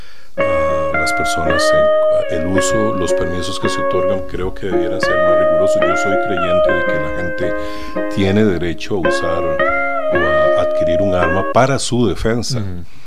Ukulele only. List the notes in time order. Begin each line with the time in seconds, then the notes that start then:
0.37 D#4 G#4 C#5 D#5
0.69 D#4 G#4 D#5
0.92 D#4 G#4 C#5 D#5
1.45 D#4 G#4 C#5 D#5
1.77 D#4 G#4 D#5
2.31 D#4 G#4 D#5
2.55 C#4 F#4 A#4 C#5
3.08 C#4 F#4 A#4 C#5
3.62 C#4 F#4 A#4 C#5
3.93 C#4 F#4 C#5
4.71 D#4 F4 G#4 C#5
5.02 D#4 F4 C#5
5.26 D#4 F4 G#4 C#5
5.80 D#4 F4 G#4 C#5
6.11 D#4 F4 C#5
6.65 D#4 F4 C#5
6.86 D#4 G#4 C5 D#5
7.41 D#4 G#4 C5 D#5
7.95 D#4 G#4 C5 D#5
8.27 D#4 G#4 D#5
9.03 C#4 F4 G#4 C#5
9.35 C#4 F4 C#5
9.58 C#4 F4 G#4 C#5
10.12 C#4 F4 G#4 C#5
10.43 C#4 F4 C#5
11.20 D#4 G4 A#4 C#5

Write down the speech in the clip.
a las personas en el uso, los permisos que se otorgan creo que debieran ser más rigurosos. Yo soy creyente de que la gente tiene derecho a usar o a adquirir un arma para su defensa.